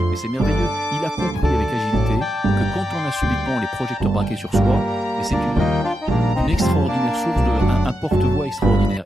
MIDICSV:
0, 0, Header, 1, 5, 480
1, 0, Start_track
1, 0, Key_signature, -2, "minor"
1, 0, Tempo, 512821
1, 379, Time_signature, 4, 2, 24, 8
1, 8397, End_track
2, 0, Start_track
2, 0, Title_t, "Violin section"
2, 0, Program_c, 0, 48
2, 0, Note_on_c, 0, 84, 83
2, 373, Note_off_c, 0, 84, 0
2, 377, Note_on_c, 0, 86, 102
2, 1232, Note_off_c, 0, 86, 0
2, 1272, Note_on_c, 0, 80, 54
2, 1335, Note_off_c, 0, 80, 0
2, 1340, Note_on_c, 0, 81, 91
2, 2288, Note_on_c, 0, 82, 86
2, 2289, Note_off_c, 0, 81, 0
2, 2733, Note_off_c, 0, 82, 0
2, 2759, Note_on_c, 0, 84, 75
2, 3245, Note_on_c, 0, 82, 82
2, 3247, Note_off_c, 0, 84, 0
2, 3739, Note_off_c, 0, 82, 0
2, 3740, Note_on_c, 0, 81, 72
2, 3976, Note_on_c, 0, 79, 64
2, 3987, Note_off_c, 0, 81, 0
2, 4227, Note_off_c, 0, 79, 0
2, 4232, Note_on_c, 0, 82, 94
2, 5161, Note_off_c, 0, 82, 0
2, 5198, Note_on_c, 0, 79, 91
2, 5647, Note_off_c, 0, 79, 0
2, 5673, Note_on_c, 0, 82, 88
2, 6160, Note_off_c, 0, 82, 0
2, 6166, Note_on_c, 0, 81, 100
2, 7116, Note_off_c, 0, 81, 0
2, 7116, Note_on_c, 0, 78, 88
2, 7592, Note_on_c, 0, 81, 96
2, 7593, Note_off_c, 0, 78, 0
2, 8033, Note_off_c, 0, 81, 0
2, 8061, Note_on_c, 0, 83, 103
2, 8397, Note_off_c, 0, 83, 0
2, 8397, End_track
3, 0, Start_track
3, 0, Title_t, "Bandoneon"
3, 0, Program_c, 1, 23
3, 399, Note_on_c, 1, 69, 69
3, 414, Note_on_c, 1, 62, 55
3, 1070, Note_off_c, 1, 69, 0
3, 1077, Note_off_c, 1, 62, 0
3, 1107, Note_on_c, 1, 72, 70
3, 1114, Note_on_c, 1, 69, 60
3, 1212, Note_off_c, 1, 72, 0
3, 1218, Note_off_c, 1, 69, 0
3, 1340, Note_on_c, 1, 74, 87
3, 1349, Note_on_c, 1, 69, 68
3, 2014, Note_off_c, 1, 74, 0
3, 2018, Note_off_c, 1, 69, 0
3, 2067, Note_on_c, 1, 79, 89
3, 2071, Note_on_c, 1, 74, 67
3, 3714, Note_off_c, 1, 79, 0
3, 3715, Note_off_c, 1, 74, 0
3, 4252, Note_on_c, 1, 58, 86
3, 4257, Note_on_c, 1, 55, 62
3, 4930, Note_off_c, 1, 58, 0
3, 4933, Note_off_c, 1, 55, 0
3, 4984, Note_on_c, 1, 58, 74
3, 4986, Note_on_c, 1, 62, 90
3, 5196, Note_off_c, 1, 58, 0
3, 5220, Note_off_c, 1, 62, 0
3, 5229, Note_on_c, 1, 58, 77
3, 5236, Note_on_c, 1, 63, 105
3, 5439, Note_off_c, 1, 58, 0
3, 5443, Note_off_c, 1, 63, 0
3, 5465, Note_on_c, 1, 62, 74
3, 5475, Note_on_c, 1, 65, 101
3, 5541, Note_off_c, 1, 62, 0
3, 5549, Note_off_c, 1, 65, 0
3, 5632, Note_on_c, 1, 63, 68
3, 5687, Note_off_c, 1, 63, 0
3, 5704, Note_on_c, 1, 58, 68
3, 5712, Note_on_c, 1, 62, 84
3, 5918, Note_off_c, 1, 58, 0
3, 5922, Note_off_c, 1, 62, 0
3, 5944, Note_on_c, 1, 60, 69
3, 5955, Note_on_c, 1, 63, 89
3, 6048, Note_off_c, 1, 60, 0
3, 6056, Note_off_c, 1, 63, 0
3, 6188, Note_on_c, 1, 60, 79
3, 6201, Note_on_c, 1, 65, 94
3, 6290, Note_off_c, 1, 60, 0
3, 6300, Note_off_c, 1, 65, 0
3, 6431, Note_on_c, 1, 58, 69
3, 6442, Note_on_c, 1, 62, 96
3, 7092, Note_off_c, 1, 58, 0
3, 7336, Note_off_c, 1, 62, 0
3, 8397, End_track
4, 0, Start_track
4, 0, Title_t, "Grand piano"
4, 0, Program_c, 2, 0
4, 0, Note_on_c, 2, 41, 74
4, 0, Note_on_c, 2, 53, 69
4, 0, Note_on_c, 2, 57, 58
4, 0, Note_on_c, 2, 62, 58
4, 0, Note_on_c, 2, 69, 72
4, 102, Note_off_c, 2, 57, 0
4, 103, Note_off_c, 2, 41, 0
4, 103, Note_off_c, 2, 53, 0
4, 104, Note_off_c, 2, 69, 0
4, 105, Note_off_c, 2, 62, 0
4, 371, Note_on_c, 2, 43, 76
4, 372, Note_on_c, 2, 55, 68
4, 373, Note_on_c, 2, 31, 80
4, 373, Note_on_c, 2, 58, 59
4, 375, Note_on_c, 2, 69, 72
4, 376, Note_on_c, 2, 62, 64
4, 575, Note_off_c, 2, 43, 0
4, 576, Note_off_c, 2, 31, 0
4, 576, Note_off_c, 2, 55, 0
4, 576, Note_off_c, 2, 58, 0
4, 577, Note_off_c, 2, 69, 0
4, 578, Note_off_c, 2, 62, 0
4, 1099, Note_on_c, 2, 50, 51
4, 1099, Note_on_c, 2, 55, 42
4, 1100, Note_on_c, 2, 38, 51
4, 1101, Note_on_c, 2, 58, 39
4, 1101, Note_on_c, 2, 62, 39
4, 1104, Note_on_c, 2, 69, 45
4, 1298, Note_off_c, 2, 38, 0
4, 1298, Note_off_c, 2, 50, 0
4, 1298, Note_off_c, 2, 55, 0
4, 1299, Note_off_c, 2, 58, 0
4, 1299, Note_off_c, 2, 62, 0
4, 1300, Note_off_c, 2, 69, 0
4, 1334, Note_on_c, 2, 54, 59
4, 1334, Note_on_c, 2, 57, 59
4, 1335, Note_on_c, 2, 38, 69
4, 1337, Note_on_c, 2, 69, 69
4, 1338, Note_on_c, 2, 62, 60
4, 1339, Note_on_c, 2, 50, 76
4, 1533, Note_off_c, 2, 57, 0
4, 1534, Note_off_c, 2, 38, 0
4, 1534, Note_off_c, 2, 54, 0
4, 1535, Note_off_c, 2, 69, 0
4, 1536, Note_off_c, 2, 50, 0
4, 1536, Note_off_c, 2, 62, 0
4, 1806, Note_on_c, 2, 54, 62
4, 1809, Note_on_c, 2, 33, 76
4, 1809, Note_on_c, 2, 62, 56
4, 1810, Note_on_c, 2, 57, 59
4, 1811, Note_on_c, 2, 45, 73
4, 1815, Note_on_c, 2, 69, 65
4, 2008, Note_off_c, 2, 54, 0
4, 2010, Note_off_c, 2, 33, 0
4, 2010, Note_off_c, 2, 57, 0
4, 2010, Note_off_c, 2, 62, 0
4, 2011, Note_off_c, 2, 45, 0
4, 2013, Note_off_c, 2, 69, 0
4, 2283, Note_on_c, 2, 50, 65
4, 2285, Note_on_c, 2, 43, 76
4, 2285, Note_on_c, 2, 58, 61
4, 2287, Note_on_c, 2, 31, 72
4, 2287, Note_on_c, 2, 55, 64
4, 2289, Note_on_c, 2, 67, 78
4, 2486, Note_off_c, 2, 50, 0
4, 2487, Note_off_c, 2, 43, 0
4, 2487, Note_off_c, 2, 58, 0
4, 2488, Note_off_c, 2, 31, 0
4, 2488, Note_off_c, 2, 55, 0
4, 2489, Note_off_c, 2, 67, 0
4, 3011, Note_on_c, 2, 50, 50
4, 3014, Note_on_c, 2, 55, 38
4, 3014, Note_on_c, 2, 58, 39
4, 3015, Note_on_c, 2, 38, 51
4, 3017, Note_on_c, 2, 67, 49
4, 3215, Note_off_c, 2, 38, 0
4, 3215, Note_off_c, 2, 50, 0
4, 3215, Note_off_c, 2, 55, 0
4, 3215, Note_off_c, 2, 58, 0
4, 3217, Note_off_c, 2, 67, 0
4, 3754, Note_on_c, 2, 31, 67
4, 3754, Note_on_c, 2, 43, 71
4, 3754, Note_on_c, 2, 50, 56
4, 3755, Note_on_c, 2, 67, 64
4, 3757, Note_on_c, 2, 55, 57
4, 3757, Note_on_c, 2, 58, 50
4, 3955, Note_off_c, 2, 31, 0
4, 3955, Note_off_c, 2, 43, 0
4, 3955, Note_off_c, 2, 50, 0
4, 3956, Note_off_c, 2, 55, 0
4, 3956, Note_off_c, 2, 67, 0
4, 3957, Note_off_c, 2, 58, 0
4, 4245, Note_on_c, 2, 55, 66
4, 4247, Note_on_c, 2, 43, 83
4, 4247, Note_on_c, 2, 50, 79
4, 4249, Note_on_c, 2, 31, 88
4, 4250, Note_on_c, 2, 58, 72
4, 4253, Note_on_c, 2, 65, 83
4, 4443, Note_off_c, 2, 55, 0
4, 4444, Note_off_c, 2, 43, 0
4, 4444, Note_off_c, 2, 50, 0
4, 4445, Note_off_c, 2, 31, 0
4, 4445, Note_off_c, 2, 58, 0
4, 4447, Note_off_c, 2, 65, 0
4, 4968, Note_on_c, 2, 50, 61
4, 4969, Note_on_c, 2, 38, 52
4, 4972, Note_on_c, 2, 55, 46
4, 4973, Note_on_c, 2, 58, 44
4, 4973, Note_on_c, 2, 65, 55
4, 5166, Note_off_c, 2, 38, 0
4, 5166, Note_off_c, 2, 50, 0
4, 5167, Note_off_c, 2, 55, 0
4, 5168, Note_off_c, 2, 58, 0
4, 5168, Note_off_c, 2, 65, 0
4, 5209, Note_on_c, 2, 39, 90
4, 5211, Note_on_c, 2, 51, 88
4, 5212, Note_on_c, 2, 55, 65
4, 5212, Note_on_c, 2, 58, 63
4, 5215, Note_on_c, 2, 65, 75
4, 5407, Note_off_c, 2, 39, 0
4, 5408, Note_off_c, 2, 51, 0
4, 5408, Note_off_c, 2, 55, 0
4, 5408, Note_off_c, 2, 58, 0
4, 5409, Note_off_c, 2, 65, 0
4, 5690, Note_on_c, 2, 55, 65
4, 5692, Note_on_c, 2, 46, 87
4, 5692, Note_on_c, 2, 51, 64
4, 5694, Note_on_c, 2, 34, 86
4, 5696, Note_on_c, 2, 58, 64
4, 5696, Note_on_c, 2, 65, 79
4, 5889, Note_off_c, 2, 55, 0
4, 5890, Note_off_c, 2, 46, 0
4, 5890, Note_off_c, 2, 51, 0
4, 5891, Note_off_c, 2, 34, 0
4, 5892, Note_off_c, 2, 58, 0
4, 5892, Note_off_c, 2, 65, 0
4, 5994, Note_on_c, 2, 38, 55
4, 6049, Note_off_c, 2, 38, 0
4, 6058, Note_on_c, 2, 39, 65
4, 6111, Note_off_c, 2, 39, 0
4, 6115, Note_on_c, 2, 40, 71
4, 6170, Note_off_c, 2, 40, 0
4, 6175, Note_on_c, 2, 55, 74
4, 6177, Note_on_c, 2, 41, 91
4, 6178, Note_on_c, 2, 48, 76
4, 6178, Note_on_c, 2, 53, 90
4, 6181, Note_on_c, 2, 57, 71
4, 6182, Note_on_c, 2, 65, 84
4, 6371, Note_off_c, 2, 55, 0
4, 6372, Note_off_c, 2, 41, 0
4, 6372, Note_off_c, 2, 48, 0
4, 6372, Note_off_c, 2, 53, 0
4, 6374, Note_off_c, 2, 57, 0
4, 6374, Note_off_c, 2, 65, 0
4, 6886, Note_on_c, 2, 55, 49
4, 6887, Note_on_c, 2, 48, 61
4, 6888, Note_on_c, 2, 36, 60
4, 6890, Note_on_c, 2, 57, 47
4, 6892, Note_on_c, 2, 65, 53
4, 7081, Note_off_c, 2, 55, 0
4, 7082, Note_off_c, 2, 36, 0
4, 7082, Note_off_c, 2, 48, 0
4, 7083, Note_off_c, 2, 57, 0
4, 7085, Note_off_c, 2, 65, 0
4, 7117, Note_on_c, 2, 50, 70
4, 7117, Note_on_c, 2, 54, 80
4, 7120, Note_on_c, 2, 42, 86
4, 7120, Note_on_c, 2, 57, 65
4, 7124, Note_on_c, 2, 66, 87
4, 7317, Note_off_c, 2, 50, 0
4, 7317, Note_off_c, 2, 54, 0
4, 7318, Note_off_c, 2, 42, 0
4, 7318, Note_off_c, 2, 57, 0
4, 7320, Note_off_c, 2, 66, 0
4, 7589, Note_on_c, 2, 50, 72
4, 7592, Note_on_c, 2, 54, 90
4, 7592, Note_on_c, 2, 66, 76
4, 7593, Note_on_c, 2, 42, 85
4, 7593, Note_on_c, 2, 57, 66
4, 7790, Note_off_c, 2, 50, 0
4, 7792, Note_off_c, 2, 42, 0
4, 7792, Note_off_c, 2, 54, 0
4, 7792, Note_off_c, 2, 57, 0
4, 7792, Note_off_c, 2, 66, 0
4, 8068, Note_on_c, 2, 50, 77
4, 8069, Note_on_c, 2, 55, 72
4, 8069, Note_on_c, 2, 59, 74
4, 8070, Note_on_c, 2, 43, 96
4, 8071, Note_on_c, 2, 31, 94
4, 8072, Note_on_c, 2, 65, 92
4, 8266, Note_off_c, 2, 50, 0
4, 8267, Note_off_c, 2, 31, 0
4, 8267, Note_off_c, 2, 43, 0
4, 8267, Note_off_c, 2, 55, 0
4, 8267, Note_off_c, 2, 59, 0
4, 8268, Note_off_c, 2, 65, 0
4, 8397, End_track
5, 0, Start_track
5, 0, Title_t, "Upright bass"
5, 0, Program_c, 3, 32
5, 0, Note_on_c, 3, 41, 84
5, 103, Note_off_c, 3, 41, 0
5, 379, Note_on_c, 3, 31, 84
5, 579, Note_off_c, 3, 31, 0
5, 1098, Note_on_c, 3, 38, 53
5, 1297, Note_off_c, 3, 38, 0
5, 1334, Note_on_c, 3, 38, 77
5, 1534, Note_off_c, 3, 38, 0
5, 1810, Note_on_c, 3, 33, 85
5, 2010, Note_off_c, 3, 33, 0
5, 2294, Note_on_c, 3, 31, 93
5, 2491, Note_off_c, 3, 31, 0
5, 3010, Note_on_c, 3, 38, 51
5, 3213, Note_off_c, 3, 38, 0
5, 3747, Note_on_c, 3, 31, 74
5, 3951, Note_off_c, 3, 31, 0
5, 4241, Note_on_c, 3, 31, 96
5, 4441, Note_off_c, 3, 31, 0
5, 4967, Note_on_c, 3, 38, 66
5, 5165, Note_off_c, 3, 38, 0
5, 5209, Note_on_c, 3, 39, 98
5, 5407, Note_off_c, 3, 39, 0
5, 5688, Note_on_c, 3, 34, 94
5, 5888, Note_off_c, 3, 34, 0
5, 5987, Note_on_c, 3, 38, 55
5, 6043, Note_off_c, 3, 38, 0
5, 6048, Note_on_c, 3, 39, 62
5, 6103, Note_off_c, 3, 39, 0
5, 6109, Note_on_c, 3, 40, 73
5, 6166, Note_off_c, 3, 40, 0
5, 6174, Note_on_c, 3, 41, 101
5, 6370, Note_off_c, 3, 41, 0
5, 6885, Note_on_c, 3, 36, 68
5, 7081, Note_off_c, 3, 36, 0
5, 7120, Note_on_c, 3, 30, 104
5, 7318, Note_off_c, 3, 30, 0
5, 7598, Note_on_c, 3, 30, 87
5, 7795, Note_off_c, 3, 30, 0
5, 8072, Note_on_c, 3, 31, 101
5, 8268, Note_off_c, 3, 31, 0
5, 8397, End_track
0, 0, End_of_file